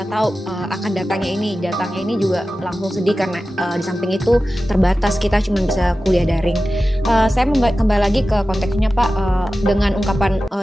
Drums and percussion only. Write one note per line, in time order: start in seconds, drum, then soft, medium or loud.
0.23 mid tom medium
0.23 tambourine medium
0.35 tambourine medium
0.48 tambourine soft
0.60 high conga medium
0.73 tambourine medium
0.85 tambourine medium
0.97 tambourine soft
0.97 high conga soft
1.23 tambourine medium
1.23 high conga soft
1.35 tambourine medium
1.48 tambourine soft
1.72 tambourine medium
1.84 tambourine medium
1.97 tambourine soft
2.22 mid tom medium
2.22 tambourine medium
2.34 tambourine medium
2.48 tambourine soft
2.59 high conga medium
2.72 tambourine medium
2.84 tambourine medium
2.96 tambourine soft
2.96 high conga medium
3.21 tambourine medium
3.21 high conga soft
3.33 tambourine medium
3.45 tambourine soft
3.71 tambourine medium
3.83 tambourine medium
3.95 tambourine soft
4.20 mid tom medium
4.20 tambourine medium
4.32 kick loud
4.57 open hi-hat medium
4.82 kick loud
5.07 open hi-hat medium
5.31 kick loud
5.56 open hi-hat medium
5.81 kick loud
5.94 high conga medium
6.06 open hi-hat medium
6.19 mid tom medium
6.19 high conga medium
6.31 kick loud
6.55 open hi-hat medium
6.80 kick loud
7.05 open hi-hat medium
7.30 kick loud
7.55 open hi-hat medium
7.55 high conga medium
7.67 high conga medium
7.79 kick loud
8.04 open hi-hat medium
8.17 mid tom loud
8.29 kick loud
8.54 open hi-hat medium
8.79 kick loud
9.03 open hi-hat medium
9.28 kick loud
9.53 open hi-hat medium
9.78 kick loud
9.91 high conga medium
10.03 open hi-hat medium
10.15 mid tom loud
10.15 high conga medium
10.27 kick loud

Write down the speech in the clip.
nggak tahu uh, akan datangnya ini. Datangnya ini juga langsung sedih karena uh, di samping itu terbatas kita cuma bisa kuliah daring. Uh, saya kembali lagi ke konteksnya pak. Uh, dengan ungkapan uh,